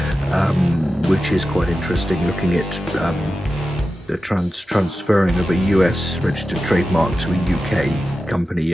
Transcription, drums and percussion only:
0.11 kick, open hi-hat
0.69 open hi-hat
1.03 snare, open hi-hat
1.62 kick, open hi-hat
1.96 kick, open hi-hat
2.53 open hi-hat
2.86 snare, open hi-hat
3.44 kick, open hi-hat
3.78 kick, open hi-hat
4.37 open hi-hat
4.70 snare, open hi-hat
5.29 kick, open hi-hat
5.63 open hi-hat
6.21 open hi-hat
6.55 snare, open hi-hat
7.13 kick, open hi-hat
7.47 kick, open hi-hat
8.05 open hi-hat

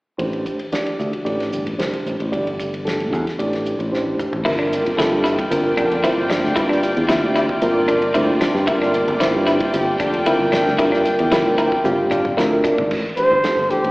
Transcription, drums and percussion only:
0.19 kick, ride
0.33 ride
0.46 kick, hi-hat pedal
0.59 ride
0.72 snare, ride
0.86 ride
0.99 hi-hat pedal
1.13 ride
1.26 ride
1.40 snare, ride
1.53 hi-hat pedal
1.67 ride
1.79 snare, ride
1.93 ride
2.06 hi-hat pedal
2.20 ride
2.33 kick, ride
2.47 ride
2.60 kick, hi-hat pedal
2.74 ride
2.87 snare, ride
3.00 ride
3.13 kick, hi-hat pedal
3.27 snare, ride
3.39 kick, ride
3.53 snare, ride
3.66 hi-hat pedal
3.80 ride
3.94 snare
4.19 hi-hat pedal, mid tom
4.33 floor tom
4.46 kick, crash
4.73 hi-hat pedal, ride
4.86 ride
4.99 snare, hi-hat pedal, ride
5.26 snare, hi-hat pedal, ride
5.39 kick, ride
5.51 hi-hat pedal, ride
5.78 kick, hi-hat pedal, ride
5.92 ride
6.04 hi-hat pedal, ride
6.30 snare, hi-hat pedal, ride
6.45 snare
6.57 kick, hi-hat pedal, ride
6.72 snare
6.83 hi-hat pedal, ride
6.97 ride
7.09 snare, hi-hat pedal, ride
7.36 snare, hi-hat pedal, ride
7.49 kick
7.62 hi-hat pedal, ride
7.88 kick, hi-hat pedal, ride
8.02 ride
8.15 hi-hat pedal, ride
8.41 snare, hi-hat pedal, ride
8.56 snare
8.68 kick, hi-hat pedal, ride
8.82 snare
8.94 hi-hat pedal, ride
9.08 ride
9.21 snare, hi-hat pedal, ride
9.47 snare, hi-hat pedal, ride
9.60 kick, ride
9.74 hi-hat pedal, ride
10.00 kick, hi-hat pedal, ride
10.13 ride
10.26 hi-hat pedal, ride
10.53 snare, hi-hat pedal, ride
10.67 snare
10.79 kick, hi-hat pedal, ride
10.94 snare
11.05 hi-hat pedal, ride
11.19 ride
11.32 snare, hi-hat pedal, ride
11.58 hi-hat pedal, ride
11.72 kick
11.85 hi-hat pedal, high tom
12.11 hi-hat pedal, mid tom
12.25 mid tom
12.38 snare, hi-hat pedal
12.65 kick, hi-hat pedal
12.78 floor tom
12.91 kick, crash
13.17 hi-hat pedal, ride
13.44 snare, hi-hat pedal, ride
13.70 hi-hat pedal, ride
13.84 ride

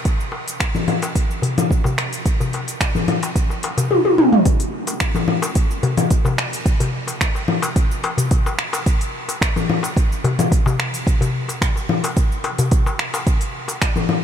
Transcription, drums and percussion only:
0.05 kick, open hi-hat, shaker
0.20 shaker
0.32 darbuka ka
0.48 open hi-hat, shaker
0.60 finger snap, kick, open hi-hat, darbuka ka, shaker
0.75 low conga, shaker
0.88 open hi-hat, low conga
1.02 open hi-hat, darbuka ka, darbuka tek, shaker
1.15 kick, open hi-hat, shaker
1.31 shaker
1.42 open hi-hat, darbuka dum
1.58 open hi-hat, low conga, shaker
1.71 kick, shaker
1.84 darbuka tek, darbuka dum, shaker
1.98 finger snap, open hi-hat, darbuka ka
2.13 open hi-hat, shaker
2.26 kick, open hi-hat, shaker
2.40 darbuka dum, shaker
2.53 open hi-hat, darbuka ka
2.68 open hi-hat, shaker
2.81 finger snap, kick, open hi-hat, darbuka ka, shaker
2.95 low conga, shaker
3.08 open hi-hat, low conga
3.23 open hi-hat, darbuka ka, darbuka tek, shaker
3.36 kick, open hi-hat, shaker
3.50 darbuka ka, shaker
3.63 open hi-hat, darbuka tek
3.78 open hi-hat, darbuka ka, darbuka dum, shaker
3.91 high tom
4.05 high tom
4.18 mid tom
4.33 mid tom
4.45 kick, open hi-hat, shaker
4.60 open hi-hat, shaker
4.87 open hi-hat, darbuka ka, shaker
5.00 finger snap, kick, open hi-hat, shaker
5.15 darbuka ka, low conga, shaker
5.28 low conga
5.42 open hi-hat, darbuka ka, darbuka tek, shaker
5.55 kick, open hi-hat, shaker
5.71 shaker
5.83 open hi-hat, darbuka dum
5.97 open hi-hat, low conga, shaker
6.10 kick, open hi-hat, shaker
6.25 darbuka tek, darbuka dum, shaker
6.38 finger snap, darbuka ka
6.53 open hi-hat, shaker
6.66 kick, open hi-hat, shaker
6.80 open hi-hat, darbuka dum, shaker
7.07 open hi-hat, darbuka ka, shaker
7.21 finger snap, kick, open hi-hat, shaker
7.35 darbuka ka, shaker
7.48 low conga
7.62 open hi-hat, darbuka ka, darbuka tek, shaker
7.76 kick, open hi-hat, shaker
7.91 shaker
8.04 open hi-hat, darbuka tek
8.18 open hi-hat, darbuka dum, shaker
8.31 kick, open hi-hat, shaker
8.46 darbuka tek, shaker
8.59 finger snap
8.73 open hi-hat, darbuka tek, shaker
8.86 kick, open hi-hat, shaker
9.01 open hi-hat, shaker
9.29 open hi-hat, darbuka ka, shaker
9.41 finger snap, kick, open hi-hat, shaker
9.56 darbuka ka, low conga, shaker
9.70 low conga
9.83 open hi-hat, darbuka ka, darbuka tek, shaker
9.97 kick, open hi-hat, shaker
10.12 shaker
10.24 open hi-hat, darbuka dum
10.39 open hi-hat, low conga, shaker
10.52 kick, open hi-hat, shaker
10.66 darbuka tek, darbuka dum, shaker
10.79 finger snap, darbuka ka
10.94 open hi-hat, shaker
11.07 kick, open hi-hat, shaker
11.21 open hi-hat, darbuka dum, shaker
11.49 open hi-hat, darbuka ka, shaker
11.62 finger snap, kick, open hi-hat, shaker
11.76 darbuka ka, shaker
11.89 low conga
12.03 open hi-hat, darbuka ka, darbuka tek, shaker
12.17 kick, open hi-hat, shaker
12.32 shaker
12.44 open hi-hat, darbuka tek
12.58 open hi-hat, darbuka dum, shaker
12.71 kick, open hi-hat, shaker
12.86 darbuka tek, shaker
12.99 finger snap
13.14 open hi-hat, darbuka tek, shaker
13.27 kick, open hi-hat, shaker
13.41 open hi-hat, shaker
13.68 open hi-hat, darbuka ka, shaker
13.82 finger snap, kick, open hi-hat, shaker
13.96 darbuka ka, low conga, shaker
14.09 low conga

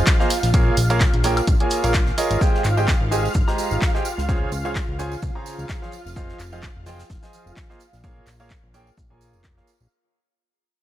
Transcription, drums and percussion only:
0.06 kick, snare, clap, closed hi-hat, tambourine, shaker
0.20 snare
0.30 open hi-hat, tambourine, shaker
0.43 snare, closed hi-hat, tambourine
0.54 kick, closed hi-hat, tambourine, shaker
0.77 open hi-hat, tambourine, shaker
0.90 closed hi-hat, tambourine
1.00 kick, snare, clap, closed hi-hat, tambourine, shaker
1.14 closed hi-hat
1.24 open hi-hat, tambourine, shaker
1.37 closed hi-hat, tambourine, high woodblock
1.47 kick, closed hi-hat, tambourine, shaker
1.60 closed hi-hat
1.70 open hi-hat, tambourine, shaker
1.84 closed hi-hat, tambourine
1.94 kick, snare, clap, closed hi-hat, shaker
2.06 snare
2.18 open hi-hat, tambourine, shaker
2.31 closed hi-hat, tambourine
2.41 kick, tambourine, shaker
2.55 snare
2.64 clap, tambourine, shaker
2.77 tambourine
2.88 kick, snare, clap, tambourine, shaker
3.12 tambourine, shaker
3.25 tambourine
3.34 kick, shaker
3.48 snare
3.58 tambourine, shaker
3.71 tambourine
3.82 kick, snare, clap, tambourine, shaker
3.95 snare
4.05 tambourine, shaker
4.18 snare, tambourine
4.29 kick, tambourine, shaker
4.52 tambourine, shaker
4.65 tambourine
4.75 kick, snare, clap, tambourine, shaker
4.99 tambourine, shaker
5.12 tambourine
5.22 kick, tambourine, shaker
5.46 tambourine, shaker
5.59 tambourine
5.69 kick, snare, clap, tambourine, shaker
5.83 snare
5.92 tambourine, shaker
6.07 tambourine
6.16 kick, tambourine, shaker
6.29 snare
6.39 clap, tambourine, shaker
6.53 tambourine
6.63 kick, snare, clap, tambourine, shaker
6.86 snare, tambourine, shaker
6.99 snare, tambourine, shaker
7.10 kick, snare, tambourine, shaker
7.23 snare, shaker
7.33 tambourine, shaker
7.47 tambourine
7.56 kick, snare, clap, tambourine, shaker
7.70 snare
7.80 tambourine, shaker
7.93 snare, tambourine
8.04 kick, tambourine, shaker
8.26 snare, clap, tambourine, shaker
8.40 tambourine
8.50 kick, snare, clap, tambourine, shaker
8.74 tambourine, shaker
8.87 tambourine
8.97 kick, tambourine, shaker
9.21 tambourine, shaker
9.33 tambourine
9.44 kick, snare, clap, tambourine, shaker
9.57 snare
9.67 tambourine, shaker
9.80 tambourine

